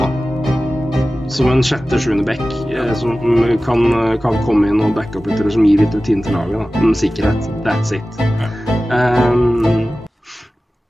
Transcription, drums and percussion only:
0, 0, Header, 1, 2, 480
1, 0, Start_track
1, 0, Key_signature, 0, "minor"
1, 0, Tempo, 967742
1, 705, Time_signature, 3, 2, 24, 8
1, 4993, End_track
2, 0, Start_track
2, 0, Title_t, "Taiko and cinematic ensemble drums"
2, 344, Note_on_c, 9, 41, 61
2, 394, Note_off_c, 9, 41, 0
2, 705, Note_on_c, 9, 41, 82
2, 755, Note_off_c, 9, 41, 0
2, 1788, Note_on_c, 9, 41, 62
2, 1837, Note_off_c, 9, 41, 0
2, 2146, Note_on_c, 9, 41, 82
2, 2195, Note_off_c, 9, 41, 0
2, 3226, Note_on_c, 9, 41, 64
2, 3276, Note_off_c, 9, 41, 0
2, 3587, Note_on_c, 9, 41, 91
2, 3637, Note_off_c, 9, 41, 0
2, 4666, Note_on_c, 9, 41, 72
2, 4716, Note_off_c, 9, 41, 0
2, 4787, Note_on_c, 9, 47, 52
2, 4837, Note_off_c, 9, 47, 0
2, 4907, Note_on_c, 9, 47, 49
2, 4957, Note_off_c, 9, 47, 0
2, 4993, End_track
0, 0, End_of_file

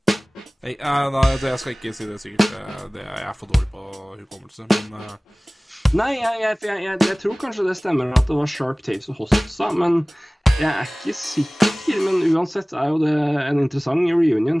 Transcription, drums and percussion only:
0, 0, Header, 1, 2, 480
1, 0, Start_track
1, 0, Tempo, 769231
1, 768, Time_signature, 6, 3, 24, 8
1, 7713, End_track
2, 0, Start_track
2, 0, Title_t, "Drums"
2, 45, Note_on_c, 9, 42, 86
2, 50, Note_on_c, 9, 38, 103
2, 107, Note_off_c, 9, 42, 0
2, 112, Note_off_c, 9, 38, 0
2, 286, Note_on_c, 9, 42, 56
2, 348, Note_off_c, 9, 42, 0
2, 528, Note_on_c, 9, 42, 54
2, 590, Note_off_c, 9, 42, 0
2, 767, Note_on_c, 9, 36, 108
2, 768, Note_on_c, 9, 49, 105
2, 829, Note_off_c, 9, 36, 0
2, 830, Note_off_c, 9, 49, 0
2, 1006, Note_on_c, 9, 42, 62
2, 1068, Note_off_c, 9, 42, 0
2, 1249, Note_on_c, 9, 42, 62
2, 1312, Note_off_c, 9, 42, 0
2, 1489, Note_on_c, 9, 42, 86
2, 1494, Note_on_c, 9, 38, 109
2, 1551, Note_off_c, 9, 42, 0
2, 1556, Note_off_c, 9, 38, 0
2, 1734, Note_on_c, 9, 42, 59
2, 1796, Note_off_c, 9, 42, 0
2, 1974, Note_on_c, 9, 42, 58
2, 2037, Note_off_c, 9, 42, 0
2, 2210, Note_on_c, 9, 36, 107
2, 2210, Note_on_c, 9, 42, 93
2, 2272, Note_off_c, 9, 42, 0
2, 2273, Note_off_c, 9, 36, 0
2, 2451, Note_on_c, 9, 42, 61
2, 2514, Note_off_c, 9, 42, 0
2, 2691, Note_on_c, 9, 42, 68
2, 2753, Note_off_c, 9, 42, 0
2, 2931, Note_on_c, 9, 42, 93
2, 2936, Note_on_c, 9, 38, 106
2, 2994, Note_off_c, 9, 42, 0
2, 2999, Note_off_c, 9, 38, 0
2, 3172, Note_on_c, 9, 42, 63
2, 3235, Note_off_c, 9, 42, 0
2, 3415, Note_on_c, 9, 42, 61
2, 3477, Note_off_c, 9, 42, 0
2, 3652, Note_on_c, 9, 42, 100
2, 3653, Note_on_c, 9, 36, 104
2, 3714, Note_off_c, 9, 42, 0
2, 3715, Note_off_c, 9, 36, 0
2, 3893, Note_on_c, 9, 42, 69
2, 3955, Note_off_c, 9, 42, 0
2, 4130, Note_on_c, 9, 42, 68
2, 4193, Note_off_c, 9, 42, 0
2, 4369, Note_on_c, 9, 42, 98
2, 4374, Note_on_c, 9, 38, 114
2, 4431, Note_off_c, 9, 42, 0
2, 4436, Note_off_c, 9, 38, 0
2, 4615, Note_on_c, 9, 42, 66
2, 4677, Note_off_c, 9, 42, 0
2, 4854, Note_on_c, 9, 42, 59
2, 4916, Note_off_c, 9, 42, 0
2, 5091, Note_on_c, 9, 42, 84
2, 5094, Note_on_c, 9, 36, 119
2, 5154, Note_off_c, 9, 42, 0
2, 5156, Note_off_c, 9, 36, 0
2, 5333, Note_on_c, 9, 42, 61
2, 5395, Note_off_c, 9, 42, 0
2, 5574, Note_on_c, 9, 42, 67
2, 5637, Note_off_c, 9, 42, 0
2, 5814, Note_on_c, 9, 36, 84
2, 5814, Note_on_c, 9, 42, 87
2, 5819, Note_on_c, 9, 38, 107
2, 5876, Note_off_c, 9, 36, 0
2, 5876, Note_off_c, 9, 42, 0
2, 5881, Note_off_c, 9, 38, 0
2, 6051, Note_on_c, 9, 42, 59
2, 6113, Note_off_c, 9, 42, 0
2, 6291, Note_on_c, 9, 42, 60
2, 6354, Note_off_c, 9, 42, 0
2, 6529, Note_on_c, 9, 49, 120
2, 6530, Note_on_c, 9, 36, 115
2, 6530, Note_on_c, 9, 39, 82
2, 6591, Note_off_c, 9, 49, 0
2, 6593, Note_off_c, 9, 36, 0
2, 6593, Note_off_c, 9, 39, 0
2, 6769, Note_on_c, 9, 51, 79
2, 6831, Note_off_c, 9, 51, 0
2, 7007, Note_on_c, 9, 51, 77
2, 7069, Note_off_c, 9, 51, 0
2, 7245, Note_on_c, 9, 39, 85
2, 7245, Note_on_c, 9, 51, 110
2, 7250, Note_on_c, 9, 38, 114
2, 7307, Note_off_c, 9, 39, 0
2, 7308, Note_off_c, 9, 51, 0
2, 7313, Note_off_c, 9, 38, 0
2, 7482, Note_on_c, 9, 39, 26
2, 7483, Note_on_c, 9, 51, 73
2, 7545, Note_off_c, 9, 39, 0
2, 7545, Note_off_c, 9, 51, 0
2, 7713, End_track
0, 0, End_of_file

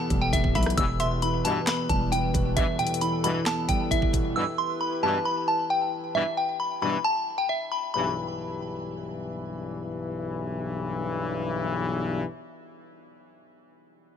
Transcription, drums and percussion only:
0, 0, Header, 1, 2, 480
1, 0, Start_track
1, 0, Key_signature, 1, "minor"
1, 0, Tempo, 447761
1, 832, Time_signature, 4, 2, 24, 8
1, 15187, End_track
2, 0, Start_track
2, 0, Title_t, "Drums"
2, 111, Note_on_c, 9, 36, 93
2, 111, Note_on_c, 9, 42, 82
2, 218, Note_off_c, 9, 36, 0
2, 218, Note_off_c, 9, 42, 0
2, 351, Note_on_c, 9, 36, 88
2, 358, Note_on_c, 9, 42, 87
2, 458, Note_off_c, 9, 36, 0
2, 465, Note_off_c, 9, 42, 0
2, 471, Note_on_c, 9, 36, 97
2, 579, Note_off_c, 9, 36, 0
2, 591, Note_on_c, 9, 36, 97
2, 591, Note_on_c, 9, 42, 48
2, 672, Note_off_c, 9, 42, 0
2, 672, Note_on_c, 9, 42, 68
2, 698, Note_off_c, 9, 36, 0
2, 712, Note_on_c, 9, 37, 102
2, 752, Note_off_c, 9, 42, 0
2, 752, Note_on_c, 9, 42, 87
2, 819, Note_off_c, 9, 37, 0
2, 831, Note_off_c, 9, 42, 0
2, 831, Note_on_c, 9, 36, 127
2, 831, Note_on_c, 9, 42, 98
2, 938, Note_off_c, 9, 36, 0
2, 938, Note_off_c, 9, 42, 0
2, 1070, Note_on_c, 9, 42, 85
2, 1177, Note_off_c, 9, 42, 0
2, 1310, Note_on_c, 9, 42, 76
2, 1418, Note_off_c, 9, 42, 0
2, 1554, Note_on_c, 9, 42, 96
2, 1661, Note_off_c, 9, 42, 0
2, 1792, Note_on_c, 9, 38, 124
2, 1793, Note_on_c, 9, 39, 100
2, 1793, Note_on_c, 9, 42, 80
2, 1899, Note_off_c, 9, 38, 0
2, 1900, Note_off_c, 9, 39, 0
2, 1900, Note_off_c, 9, 42, 0
2, 2031, Note_on_c, 9, 36, 95
2, 2031, Note_on_c, 9, 42, 74
2, 2138, Note_off_c, 9, 36, 0
2, 2138, Note_off_c, 9, 42, 0
2, 2277, Note_on_c, 9, 42, 82
2, 2385, Note_off_c, 9, 42, 0
2, 2511, Note_on_c, 9, 36, 97
2, 2515, Note_on_c, 9, 42, 79
2, 2618, Note_off_c, 9, 36, 0
2, 2622, Note_off_c, 9, 42, 0
2, 2751, Note_on_c, 9, 36, 127
2, 2751, Note_on_c, 9, 42, 99
2, 2858, Note_off_c, 9, 42, 0
2, 2859, Note_off_c, 9, 36, 0
2, 2991, Note_on_c, 9, 42, 56
2, 3072, Note_off_c, 9, 42, 0
2, 3072, Note_on_c, 9, 42, 70
2, 3152, Note_off_c, 9, 42, 0
2, 3152, Note_on_c, 9, 42, 91
2, 3230, Note_off_c, 9, 42, 0
2, 3230, Note_on_c, 9, 42, 69
2, 3338, Note_off_c, 9, 42, 0
2, 3474, Note_on_c, 9, 42, 97
2, 3581, Note_off_c, 9, 42, 0
2, 3712, Note_on_c, 9, 38, 124
2, 3713, Note_on_c, 9, 39, 98
2, 3713, Note_on_c, 9, 42, 76
2, 3819, Note_off_c, 9, 38, 0
2, 3820, Note_off_c, 9, 39, 0
2, 3820, Note_off_c, 9, 42, 0
2, 3952, Note_on_c, 9, 36, 94
2, 3952, Note_on_c, 9, 42, 80
2, 4059, Note_off_c, 9, 36, 0
2, 4059, Note_off_c, 9, 42, 0
2, 4191, Note_on_c, 9, 36, 88
2, 4198, Note_on_c, 9, 42, 85
2, 4299, Note_off_c, 9, 36, 0
2, 4306, Note_off_c, 9, 42, 0
2, 4312, Note_on_c, 9, 36, 102
2, 4419, Note_off_c, 9, 36, 0
2, 4432, Note_on_c, 9, 36, 97
2, 4436, Note_on_c, 9, 42, 79
2, 4539, Note_off_c, 9, 36, 0
2, 4543, Note_off_c, 9, 42, 0
2, 15187, End_track
0, 0, End_of_file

